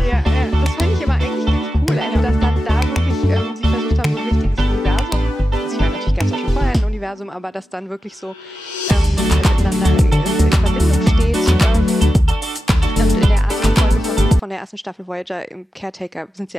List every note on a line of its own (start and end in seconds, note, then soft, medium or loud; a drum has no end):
0.12 0.21 C#2 loud
0.12 muted clean electric guitar stroke soft
0.25 0.43 D2 loud
0.25 0.63 A3 medium
0.25 0.42 D4 medium
0.25 0.63 D4 medium
0.25 0.63 F#4 medium
0.25 0.39 F#4 loud
0.25 0.63 A4 loud
0.25 0.38 A4 medium
0.39 muted clean electric guitar stroke soft
0.52 0.70 D2 loud
0.52 0.66 D4 medium
0.52 0.66 F#4 medium
0.52 0.65 A4 medium
0.66 0.78 D4 medium
0.66 0.79 F#4 medium
0.66 0.79 A4 medium
0.66 finger snap medium
0.79 0.97 E2 medium
0.79 1.08 A3 medium
0.79 0.97 D4 medium
0.79 1.08 D4 medium
0.79 1.08 F#4 medium
0.79 0.93 F#4 medium
0.79 0.92 A4 loud
0.79 1.08 B4 loud
0.79 finger snap loud
0.93 muted clean electric guitar stroke soft
1.06 1.24 D2 medium
1.06 muted clean electric guitar stroke soft
1.20 1.66 A3 medium
1.20 1.67 D4 medium
1.20 1.32 D4 soft
1.20 1.67 F#4 medium
1.20 1.33 F#4 soft
1.20 1.33 A4 medium
1.20 1.67 B4 loud
1.34 muted clean electric guitar stroke soft
1.47 1.56 D2 medium
1.47 1.59 D4 medium
1.47 1.60 F#4 medium
1.47 1.61 A4 medium
1.60 1.74 D4 medium
1.60 1.74 F#4 medium
1.60 1.73 A4 medium
1.74 1.83 D2 medium
1.74 muted clean electric guitar stroke soft
1.88 1.96 D3 loud
1.88 2.14 A3 medium
1.88 2.14 D4 medium
1.88 2.14 F#4 medium
1.88 2.15 B4 loud
1.88 finger snap loud
1.88 muted clean electric guitar stroke soft
2.01 2.14 D4 medium
2.01 2.14 F#4 medium
2.01 2.15 A4 medium
2.15 2.23 D2 loud
2.15 2.47 A3 medium
2.15 2.47 D4 medium
2.15 2.48 F#4 medium
2.15 2.48 A4 loud
2.15 muted clean electric guitar stroke soft
2.28 2.37 C#2 medium
2.28 muted clean electric guitar stroke soft
2.42 2.59 D2 loud
2.42 2.59 D4 medium
2.42 2.55 F#4 medium
2.42 2.54 A4 medium
2.55 2.65 A3 medium
2.55 2.65 D4 medium
2.55 2.65 F#4 medium
2.55 2.65 A4 medium
2.55 muted clean electric guitar stroke soft
2.69 2.86 D2 loud
2.69 2.97 A3 medium
2.69 2.82 D4 medium
2.69 2.97 D4 medium
2.69 2.97 F#4 medium
2.69 2.82 F#4 medium
2.69 2.81 A4 medium
2.69 2.97 B4 loud
2.82 2.94 D4 soft
2.82 2.95 F#4 medium
2.82 2.96 A4 medium
2.82 finger snap medium
2.96 3.13 E2 medium
2.96 3.13 D4 medium
2.96 3.09 F#4 medium
2.96 3.08 A4 medium
2.96 finger snap loud
3.09 3.46 A3 medium
3.09 3.47 D4 medium
3.09 3.47 F#4 medium
3.09 3.47 A4 loud
3.09 muted clean electric guitar stroke soft
3.23 3.40 F#2 medium
3.23 muted clean electric guitar stroke soft
3.36 3.49 D4 medium
3.36 3.49 F#4 medium
3.36 3.50 A4 medium
3.50 muted clean electric guitar stroke soft
3.63 3.72 D2 medium
3.63 3.91 A3 loud
3.63 3.91 D4 medium
3.63 3.75 D4 medium
3.63 3.91 F#4 medium
3.63 3.76 F#4 medium
3.63 3.77 A4 medium
3.63 3.92 A4 loud
3.77 3.90 D4 medium
3.77 3.90 F#4 medium
3.77 3.89 A4 medium
3.90 3.99 D2 medium
3.90 muted clean electric guitar stroke medium
4.04 4.13 D3 loud
4.04 4.41 A3 medium
4.04 4.41 D4 medium
4.04 4.41 F#4 medium
4.04 4.41 A4 loud
4.04 finger snap loud
4.04 muted clean electric guitar stroke soft
4.17 4.30 D4 medium
4.17 4.30 F#4 medium
4.17 4.31 A4 medium
4.31 4.40 D2 medium
4.31 muted clean electric guitar stroke soft
4.44 4.53 F#1 medium
4.44 muted clean electric guitar stroke soft
4.58 4.75 G1 loud
4.58 4.75 B3 medium
4.58 4.95 B3 loud
4.58 4.95 D4 medium
4.58 4.71 D4 loud
4.58 4.95 G4 medium
4.58 4.95 A4 loud
4.58 4.70 A4 loud
4.71 muted clean electric guitar stroke soft
4.85 5.02 G1 medium
4.85 4.98 B3 medium
4.85 4.98 D4 medium
4.85 4.97 A4 medium
4.98 5.11 B3 medium
4.98 5.11 D4 medium
4.98 5.12 A4 medium
4.98 finger snap medium
5.12 5.29 A1 medium
5.12 5.29 B3 medium
5.12 5.40 B3 medium
5.12 5.40 D4 medium
5.12 5.25 D4 medium
5.12 5.40 G4 medium
5.12 5.24 A4 medium
5.12 5.40 B4 loud
5.12 finger snap loud
5.25 muted clean electric guitar stroke soft
5.39 5.56 G1 medium
5.39 muted clean electric guitar stroke soft
5.52 5.99 B3 medium
5.52 5.65 B3 medium
5.52 5.99 D4 medium
5.52 5.65 D4 medium
5.52 5.99 G4 medium
5.52 5.66 A4 medium
5.52 5.99 B4 loud
5.66 muted clean electric guitar stroke soft
5.79 5.88 G1 medium
5.79 5.92 B3 medium
5.79 5.93 D4 medium
5.79 5.93 A4 medium
5.93 6.06 B3 medium
5.93 6.06 D4 medium
5.93 6.05 A4 medium
6.06 6.15 G1 medium
6.06 muted clean electric guitar stroke soft
6.20 6.29 G2 loud
6.20 6.46 B3 medium
6.20 6.47 D4 medium
6.20 6.46 G4 medium
6.20 6.48 A4 loud
6.20 finger snap loud
6.20 muted clean electric guitar stroke soft
6.33 6.47 B3 medium
6.33 6.47 D4 medium
6.33 6.48 A4 medium
6.47 6.56 E1 loud
6.47 6.69 B3 loud
6.47 6.69 E4 medium
6.47 6.69 G4 medium
6.47 6.69 B4 loud
6.47 muted clean electric guitar stroke soft
6.61 6.69 F#1 loud
6.61 muted clean electric guitar stroke soft
6.75 kick loud
6.75 snare medium
7.83 reverse cymbal medium
8.90 9.16 D2 loud
8.90 9.07 D4 medium
8.90 9.04 F#4 medium
8.90 9.03 A4 medium
8.90 kick loud
8.90 crash loud
8.90 impact medium
8.90 shaker medium
9.04 muted clean electric guitar stroke soft
9.04 closed hi-hat soft
9.04 shaker soft
9.17 9.36 F#3 loud
9.17 9.36 A3 medium
9.17 9.31 D4 medium
9.17 9.36 D4 medium
9.17 9.36 F#4 medium
9.17 9.30 F#4 medium
9.17 9.36 A4 loud
9.17 9.29 A4 medium
9.17 open hi-hat medium
9.17 shaker medium
9.31 9.40 D2 medium
9.31 9.43 D4 medium
9.31 9.44 F#4 medium
9.31 9.44 A4 medium
9.31 clap medium
9.31 closed hi-hat medium
9.31 shaker medium
9.44 9.54 F#3 loud
9.44 9.54 A3 medium
9.44 9.61 D4 medium
9.44 9.54 D4 medium
9.44 9.54 F#4 medium
9.44 9.58 F#4 loud
9.44 9.54 A4 loud
9.44 9.57 A4 loud
9.44 kick loud
9.44 clap loud
9.44 shaker medium
9.58 9.67 E2 medium
9.58 9.67 F#3 medium
9.58 9.67 A3 medium
9.58 9.67 D4 medium
9.58 9.68 F#4 medium
9.58 9.68 A4 loud
9.58 muted clean electric guitar stroke soft
9.58 closed hi-hat medium
9.58 shaker soft
9.71 10.09 F#3 medium
9.71 10.09 A3 medium
9.71 10.09 D4 medium
9.71 10.09 F#4 medium
9.71 10.09 A4 loud
9.71 muted clean electric guitar stroke soft
9.71 open hi-hat medium
9.71 shaker medium
9.85 9.94 D2 medium
9.85 9.97 D4 medium
9.85 9.98 F#4 medium
9.85 9.98 A4 medium
9.85 closed hi-hat medium
9.85 shaker medium
9.98 10.04 D3 soft
9.98 muted clean electric guitar stroke soft
9.98 kick loud
9.98 shaker medium
10.12 10.21 D3 loud
10.12 10.24 D4 medium
10.12 10.25 F#4 medium
10.12 10.26 A4 medium
10.12 closed hi-hat soft
10.12 shaker soft
10.25 10.78 F#3 loud
10.25 10.78 A3 medium
10.25 10.39 D4 medium
10.25 10.79 D4 medium
10.25 10.79 F#4 medium
10.25 10.39 F#4 medium
10.25 10.79 A4 loud
10.25 10.38 A4 medium
10.25 open hi-hat medium
10.25 shaker medium
10.39 10.48 D2 loud
10.39 muted clean electric guitar stroke medium
10.39 closed hi-hat medium
10.39 shaker medium
10.52 10.70 E2 loud
10.52 muted clean electric guitar stroke soft
10.52 kick loud
10.52 clap loud
10.52 shaker medium
10.66 10.78 D4 medium
10.66 10.79 F#4 medium
10.66 10.79 A4 medium
10.66 closed hi-hat medium
10.66 shaker medium
10.79 10.97 D2 loud
10.79 11.23 F#3 medium
10.79 11.23 A3 medium
10.79 11.23 D4 medium
10.79 11.23 F#4 medium
10.79 11.23 A4 loud
10.79 muted clean electric guitar stroke soft
10.79 open hi-hat medium
10.79 shaker medium
10.93 muted clean electric guitar stroke soft
10.93 closed hi-hat medium
10.93 shaker medium
11.06 11.32 D2 loud
11.06 11.24 D4 medium
11.06 11.20 F#4 loud
11.06 11.19 A4 loud
11.06 kick loud
11.06 shaker medium
11.20 muted clean electric guitar stroke soft
11.20 closed hi-hat soft
11.20 shaker soft
11.33 12.08 F#3 loud
11.33 12.08 A3 medium
11.33 11.47 D4 medium
11.33 12.08 D4 medium
11.33 12.08 F#4 medium
11.33 11.47 F#4 medium
11.33 11.46 A4 medium
11.33 12.08 B4 loud
11.33 open hi-hat medium
11.33 shaker medium
11.47 11.56 E2 loud
11.47 11.59 D4 medium
11.47 11.60 F#4 medium
11.47 11.61 A4 medium
11.47 clap medium
11.47 closed hi-hat medium
11.47 shaker medium
11.60 11.78 D4 medium
11.60 11.74 F#4 medium
11.60 11.73 A4 loud
11.60 kick loud
11.60 clap loud
11.60 shaker medium
11.74 11.83 D2 medium
11.74 muted clean electric guitar stroke soft
11.74 closed hi-hat medium
11.74 shaker medium
11.88 muted clean electric guitar stroke soft
11.88 open hi-hat medium
11.88 shaker medium
12.01 12.10 D2 medium
12.01 12.13 D4 medium
12.01 12.14 F#4 medium
12.01 12.15 A4 medium
12.01 closed hi-hat medium
12.01 shaker medium
12.15 12.32 D2 medium
12.15 muted clean electric guitar stroke soft
12.15 kick loud
12.15 shaker medium
12.28 12.40 D4 medium
12.28 12.41 F#4 medium
12.28 12.42 A4 medium
12.28 closed hi-hat soft
12.28 shaker soft
12.41 12.55 D4 medium
12.41 12.55 F#4 medium
12.41 12.54 A4 medium
12.41 open hi-hat medium
12.41 shaker medium
12.55 muted clean electric guitar stroke medium
12.55 closed hi-hat medium
12.55 shaker medium
12.69 12.86 D2 loud
12.69 12.78 F#3 medium
12.69 12.78 A3 medium
12.69 12.78 D4 medium
12.69 12.78 F#4 medium
12.69 12.78 A4 loud
12.69 muted clean electric guitar stroke soft
12.69 kick loud
12.69 clap loud
12.69 shaker medium
12.82 12.92 F#3 medium
12.82 12.92 A3 medium
12.82 12.92 D4 medium
12.82 12.94 D4 medium
12.82 12.92 F#4 medium
12.82 12.95 F#4 medium
12.82 12.96 A4 medium
12.82 12.92 A4 medium
12.82 closed hi-hat medium
12.82 shaker medium
12.96 13.13 F#1 medium
12.96 13.23 F#3 loud
12.96 13.23 A3 medium
12.96 13.23 D4 medium
12.96 13.23 F#4 medium
12.96 13.23 A4 loud
12.96 muted clean electric guitar stroke soft
12.96 open hi-hat medium
12.96 shaker medium
13.09 muted clean electric guitar stroke soft
13.09 closed hi-hat medium
13.09 shaker medium
13.22 13.48 G1 loud
13.22 13.40 B3 medium
13.22 13.36 D4 loud
13.22 13.35 A4 loud
13.22 kick loud
13.22 shaker medium
13.36 muted clean electric guitar stroke medium
13.36 closed hi-hat soft
13.36 shaker soft
13.49 13.68 A3 loud
13.49 13.63 B3 medium
13.49 13.69 B3 medium
13.49 13.69 D4 medium
13.49 13.63 D4 medium
13.49 13.69 G4 loud
13.49 13.69 A4 loud
13.49 13.62 A4 medium
13.49 open hi-hat medium
13.49 shaker medium
13.63 13.72 G1 medium
13.63 13.75 B3 medium
13.63 13.76 D4 medium
13.63 13.77 A4 medium
13.63 clap medium
13.63 closed hi-hat medium
13.63 shaker medium
13.76 13.86 A3 loud
13.76 13.94 B3 medium
13.76 13.86 B3 medium
13.76 13.86 D4 medium
13.76 13.90 D4 loud
13.76 13.86 G4 medium
13.76 13.89 A4 loud
13.76 13.86 B4 loud
13.76 kick loud
13.76 clap loud
13.76 shaker medium
13.90 13.99 A1 medium
13.90 14.00 A3 medium
13.90 14.00 B3 medium
13.90 14.00 D4 medium
13.90 14.00 G4 medium
13.90 14.00 A4 loud
13.90 muted clean electric guitar stroke soft
13.90 closed hi-hat medium
13.90 shaker medium
14.04 14.39 A3 medium
14.04 14.39 B3 medium
14.04 14.39 D4 medium
14.04 14.39 G4 medium
14.04 14.39 A4 loud
14.04 muted clean electric guitar stroke soft
14.04 open hi-hat medium
14.04 shaker medium
14.17 14.26 G1 medium
14.17 14.29 B3 medium
14.17 14.30 D4 medium
14.17 14.31 A4 medium
14.17 closed hi-hat medium
14.17 shaker medium
14.31 14.37 G2 medium
14.31 muted clean electric guitar stroke soft
14.31 kick loud
14.31 shaker medium